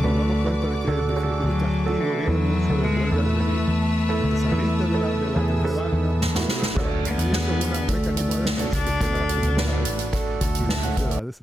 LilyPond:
<<
  \new Staff \with { instrumentName = "String section" } { \time 4/4 \key d \lydian \tempo 4 = 107 <fis' d'' d'''>1 | <b' e'' a'' e'''>1~ | <b' e'' a'' e'''>1 | r1 |
r1 | }
  \new Staff \with { instrumentName = "Grand piano" } { \time 4/4 \key d \lydian << { d4. r2 r8 | e4. r2 r8 | e4. r2 r8 | d4. r2 r8 |
d4. r4. <e'' a''>16 <cis'' fis''>16 <b' e''>16 <a' d''>16 | } \\ { <a d' fis' b'>8. <a d' fis' b'>8. <a d' fis' a'>8 <a d' fis' gis' a'>4 r16 <a d' fis' a'>8. | <a b e' a'>8. <a b e' a'>8. <a b e' a'>8 <a b e' a'>4 r16 <a b e' a'>8. | <a b e' a'>8. <a b e' a'>8. <a b e' gis'>8 <a b e' a'>4 r16 <a b e' fis'>8. | <a d' fis' a'>8 <a d' fis' a'>8 <a d' fis' gis'>4 <a d' fis' a'>8 <a d' fis' a'>8. <a d' fis' a'>8. |
<a d' fis' a'>8 <a d' fis' a'>8 <a d' fis' b'>4 <a d' fis' a'>8 <a d' fis' a'>8. r8. | } >> }
  \new Staff \with { instrumentName = "Cello" } { \time 4/4 \key d \lydian a4 r4. fis4 e8 | fis4 gis8 a2~ a8~ | a2. r4 | r8 b4. a8 a4 d'8~ |
d'4. r2 r8 | }
  \new Staff \with { instrumentName = "Picked electric bass" } { \clef bass \time 4/4 \key d \lydian d,4. d,4 d,4 r8 | e,8. d,8. e,4 e,4 d,8 | e,4. e,4 e,4 r8 | d,8. e,4~ e,16 d,4. cis,8 |
d,8. d,8. a,,4 d,4 d,8 | }
  \new DrumStaff \with { instrumentName = "Drums" } \drummode { \time 4/4 r4 r4 r4 r4 | r4 r4 r4 r4 | r4 r4 r4 sn16 sn16 sn16 sn16 | <cymc bd>8 hh16 hh16 sn8 hh16 hh16 <hh bd>16 hh16 hh16 hh16 sn16 hh16 <hh bd sn>16 hh16 |
<hh bd>16 hh16 hh16 hh16 sn8 hh16 hh16 <hh bd>8 <hh bd>16 hh16 sn16 hh16 <hh bd sn>16 hh16 | }
>>